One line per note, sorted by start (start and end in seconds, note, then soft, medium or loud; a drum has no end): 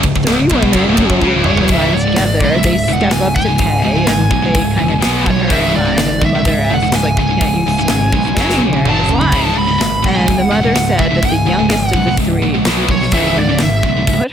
0.03 0.15 C#1 medium
0.03 0.15 C#2 medium
0.03 kick medium
0.03 ride medium
0.16 0.27 C#1 medium
0.16 0.26 C#2 medium
0.16 kick medium
0.27 0.38 C#1 medium
0.27 0.38 C#2 loud
0.27 snare loud
0.27 ride medium
0.39 0.50 C#1 medium
0.39 0.51 C#2 medium
0.49 0.73 B1 medium
0.49 0.74 B2 loud
0.49 kick medium
0.49 ride medium
0.63 kick medium
0.73 0.86 F#1 medium
0.73 0.86 F#2 loud
0.73 kick medium
0.73 ride medium
0.87 0.97 C#1 medium
0.87 0.98 C#2 medium
0.97 1.20 F#1 medium
0.97 1.22 F#2 loud
0.97 kick medium
0.97 ride medium
1.10 kick medium
1.21 1.33 C#2 loud
1.21 1.34 C#3 loud
1.21 kick medium
1.35 1.57 C#1 medium
1.35 1.58 C#2 medium
1.44 1.71 C#5 medium
1.44 mid tom medium
1.57 1.69 E1 medium
1.57 1.70 E2 medium
1.57 floor tom medium
1.68 1.90 C#1 medium
1.68 1.93 C#2 medium
1.68 1.93 G#2 medium
1.68 1.93 C#3 medium
1.68 kick medium
1.68 open hi-hat soft
1.72 1.94 E5 medium
1.94 2.15 C#1 medium
1.94 2.05 C#2 medium
1.94 2.04 G#2 medium
1.94 2.38 D5 medium
2.06 2.16 C#2 medium
2.06 2.16 G#2 medium
2.16 2.39 G#1 medium
2.16 2.39 C#2 medium
2.16 2.39 G#2 medium
2.16 snare loud
2.16 open hi-hat medium
2.40 2.62 B1 medium
2.40 2.53 C#2 medium
2.40 2.51 G#2 medium
2.40 kick medium
2.45 2.92 E5 medium
2.52 2.62 C#2 medium
2.52 2.63 G#2 medium
2.63 2.86 C#1 medium
2.63 2.86 C#2 medium
2.63 2.86 G#2 medium
2.63 kick loud
2.63 open hi-hat medium
2.88 3.09 E1 medium
2.88 2.99 C#2 medium
2.88 2.99 G#2 medium
2.93 3.12 F#5 medium
3.00 3.08 C#2 medium
3.00 3.10 G#2 medium
3.10 3.33 C#2 medium
3.10 3.33 G#2 medium
3.10 3.34 G#5 medium
3.10 snare loud
3.10 open hi-hat medium
3.14 3.55 C#1 medium
3.35 3.47 C#2 medium
3.35 3.46 G#2 medium
3.35 5.23 G#5 medium
3.35 kick medium
3.48 3.58 C#2 medium
3.48 3.57 G#2 medium
3.58 3.81 C#1 medium
3.58 3.81 C#2 medium
3.58 3.81 G#2 medium
3.58 kick loud
3.58 open hi-hat medium
3.82 4.06 C#1 medium
3.82 3.95 C#2 medium
3.82 3.94 G#2 medium
3.95 4.06 C#2 medium
3.95 4.06 G#2 medium
4.07 4.29 G#1 medium
4.07 4.29 C#2 medium
4.07 4.29 G#2 medium
4.07 snare loud
4.07 open hi-hat medium
4.30 4.52 B1 medium
4.30 4.41 C#2 medium
4.30 4.41 G#2 medium
4.30 kick medium
4.42 4.53 C#2 medium
4.42 4.54 G#2 medium
4.54 4.76 C#1 medium
4.54 4.76 C#2 medium
4.54 4.76 G#2 medium
4.54 kick loud
4.54 open hi-hat medium
4.77 4.89 C#2 medium
4.77 4.87 G#2 medium
4.82 5.01 E1 medium
4.88 5.00 C#2 medium
4.88 5.00 G#2 medium
5.00 5.23 B2 medium
5.00 5.23 F#3 medium
5.00 5.25 B3 loud
5.00 snare loud
5.00 open hi-hat soft
5.05 5.46 B1 medium
5.24 5.36 B2 medium
5.24 5.35 F#3 medium
5.24 kick medium
5.31 5.52 C#5 medium
5.36 5.47 B2 medium
5.36 5.47 F#3 medium
5.47 5.72 C#1 medium
5.47 5.70 C#2 medium
5.47 5.70 G#2 loud
5.47 5.72 C#3 medium
5.47 kick loud
5.47 open hi-hat soft
5.52 5.74 G#2 medium
5.52 5.74 C#3 loud
5.52 5.75 E5 medium
5.71 5.84 C#2 medium
5.71 5.84 G#2 medium
5.76 5.96 C#1 medium
5.76 5.86 C#2 medium
5.76 5.86 G#2 medium
5.76 6.24 D5 medium
5.85 5.97 C#2 medium
5.85 5.97 G#2 medium
5.98 6.19 G#1 medium
5.98 6.20 C#2 medium
5.98 6.20 G#2 medium
5.98 snare loud
5.98 open hi-hat medium
6.21 6.43 B1 medium
6.21 6.33 C#2 medium
6.21 6.34 G#2 medium
6.21 kick medium
6.25 6.73 E5 medium
6.35 6.46 C#2 medium
6.35 6.46 G#2 medium
6.45 6.66 C#1 medium
6.45 6.68 C#2 medium
6.45 6.68 G#2 medium
6.45 kick loud
6.45 open hi-hat medium
6.70 6.91 E1 medium
6.70 6.82 C#2 medium
6.70 6.81 G#2 medium
6.70 6.95 F#5 medium
6.83 6.94 C#2 medium
6.83 6.94 G#2 medium
6.92 7.36 C#1 medium
6.92 7.16 C#2 medium
6.92 7.16 G#2 medium
6.92 7.17 G#5 medium
6.92 snare loud
6.92 open hi-hat medium
7.17 7.28 C#2 medium
7.17 7.27 G#2 medium
7.17 8.89 G#5 medium
7.17 kick medium
7.29 7.41 C#2 medium
7.29 7.41 G#2 medium
7.40 7.62 C#1 medium
7.40 7.63 C#2 medium
7.40 7.63 G#2 medium
7.40 kick loud
7.40 open hi-hat medium
7.66 7.87 C#1 medium
7.66 7.78 C#2 medium
7.66 7.78 G#2 medium
7.79 7.89 C#2 medium
7.79 7.89 G#2 medium
7.88 8.10 G#1 medium
7.88 8.11 C#2 medium
7.88 8.11 G#2 medium
7.88 snare loud
7.88 open hi-hat medium
8.12 8.34 B1 medium
8.12 8.26 C#2 medium
8.12 8.25 G#2 medium
8.12 kick medium
8.27 8.38 C#2 medium
8.27 8.38 G#2 medium
8.37 8.58 F#1 medium
8.37 8.61 F#2 medium
8.37 kick loud
8.37 snare medium
8.41 8.61 C#3 medium
8.41 8.61 F#3 loud
8.50 snare medium
8.59 8.80 B1 medium
8.63 8.74 F#2 medium
8.63 8.74 C#3 medium
8.73 8.86 F#2 medium
8.73 8.86 C#3 medium
8.73 high tom medium
8.84 9.26 F#1 medium
8.84 9.08 F#2 medium
8.84 9.08 C#3 loud
8.84 mid tom medium
8.88 9.09 F#3 loud
8.88 9.09 A5 medium
9.09 9.22 F#2 medium
9.09 9.21 C#3 medium
9.09 9.54 B5 medium
9.09 floor tom medium
9.21 9.33 F#2 medium
9.21 9.33 C#3 medium
9.21 floor tom medium
9.32 9.53 C#1 medium
9.32 9.55 C#2 medium
9.32 9.56 G#2 medium
9.32 9.56 C#3 loud
9.32 kick loud
9.32 open hi-hat soft
9.57 9.77 C#1 medium
9.57 9.68 C#2 medium
9.57 9.67 G#2 medium
9.57 10.06 B5 medium
9.69 9.79 C#2 medium
9.69 9.80 G#2 medium
9.80 10.01 G#1 medium
9.80 10.02 C#2 medium
9.80 10.02 G#2 medium
9.80 snare loud
9.80 open hi-hat soft
10.04 10.25 B1 medium
10.04 10.17 C#2 medium
10.04 10.17 G#2 medium
10.04 kick medium
10.08 10.50 G#5 loud
10.15 10.29 C#2 medium
10.15 10.25 G#2 medium
10.19 10.29 G#2 medium
10.28 10.49 C#1 medium
10.28 10.50 C#2 medium
10.28 10.50 G#2 medium
10.28 kick loud
10.28 open hi-hat medium
10.52 10.74 E1 medium
10.52 10.64 C#2 medium
10.52 10.64 G#2 medium
10.52 11.01 F#5 medium
10.66 10.75 C#2 medium
10.66 10.75 G#2 medium
10.76 11.17 C#1 medium
10.76 10.97 C#2 medium
10.76 10.97 G#2 medium
10.76 snare loud
10.76 open hi-hat medium
10.99 11.11 C#2 medium
10.99 11.10 G#2 medium
10.99 11.24 E5 medium
10.99 kick medium
11.11 11.21 C#2 medium
11.11 11.21 G#2 medium
11.22 11.44 C#1 medium
11.22 11.44 C#2 medium
11.22 11.44 G#2 medium
11.22 11.89 G#5 medium
11.22 kick loud
11.22 open hi-hat medium
11.45 11.67 C#1 medium
11.45 11.58 C#2 medium
11.45 11.58 G#2 medium
11.59 11.69 C#2 medium
11.59 11.70 G#2 medium
11.70 11.91 G#1 medium
11.70 11.92 C#2 medium
11.70 11.92 G#2 medium
11.70 snare loud
11.70 open hi-hat medium
11.89 12.15 F#5 medium
11.93 12.15 B1 medium
11.93 12.06 C#2 medium
11.93 12.07 G#2 medium
11.93 kick medium
12.08 12.19 C#2 medium
12.08 12.19 G#2 medium
12.17 12.39 C#1 medium
12.17 12.40 C#2 medium
12.17 12.40 G#2 medium
12.17 kick loud
12.17 open hi-hat medium
12.42 12.63 A#1 medium
12.42 12.54 C#2 medium
12.42 12.54 G#2 medium
12.55 12.66 C#2 medium
12.55 12.66 G#2 medium
12.65 13.07 B1 medium
12.65 12.88 B2 medium
12.65 12.88 F#3 loud
12.65 12.89 B3 loud
12.65 snare loud
12.65 open hi-hat medium
12.89 13.02 B2 medium
12.89 13.01 F#3 medium
12.89 13.12 C#5 medium
12.89 kick medium
13.03 13.14 B2 medium
13.03 13.14 F#3 medium
13.12 13.34 C#1 medium
13.12 13.36 C#2 medium
13.12 13.36 G#2 medium
13.12 13.36 C#3 loud
13.12 13.38 E5 loud
13.12 kick loud
13.12 open hi-hat soft
13.37 13.58 C#1 medium
13.37 13.48 C#2 medium
13.37 13.48 G#2 medium
13.37 13.62 D5 loud
13.49 13.60 C#2 medium
13.49 13.59 G#2 medium
13.58 13.81 G#1 medium
13.58 13.83 C#2 medium
13.58 13.82 G#2 medium
13.58 snare loud
13.58 open hi-hat medium
13.63 14.25 E5 medium
13.83 14.04 B1 medium
13.83 13.97 C#2 medium
13.83 13.96 G#2 medium
13.83 kick medium
13.98 14.08 C#2 medium
13.98 14.08 G#2 medium
14.07 14.25 C#1 medium
14.07 14.25 C#2 medium
14.07 14.25 G#2 medium
14.07 kick loud
14.07 open hi-hat medium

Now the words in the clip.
three women who are waiting in line together, they step up to pay and they kind of cut her in line. And the mother asks, like, can't you see me standing here in this line? And the mother said that the youngest of the three, the group of three women, put